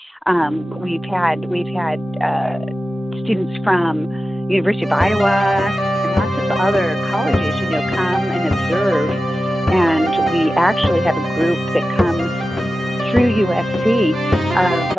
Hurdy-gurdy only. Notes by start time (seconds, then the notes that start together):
4.83 D5
5.02 D#5
5.20 F5
5.40 G5
5.59 D#5
5.78 D5
6.18 C5
6.56 D#5
6.75 D#5
7.14 G5
7.28 F5
7.34 D#5
7.72 F5
7.93 D#5
8.13 G5
8.33 F5
8.53 D#5
8.72 D5
8.92 C5
9.12 D5
9.50 D5
9.70 D#5
9.87 F5
10.06 G5
10.27 D#5
10.45 D5
10.87 C5
11.24 D#5
11.44 D#5
11.82 D5
12.01 D#5
12.19 F5
12.40 G5
12.58 D#5
12.99 D5
13.19 C5
14.13 D4
14.32 D#4
14.50 F4
14.70 G4
14.90 D#4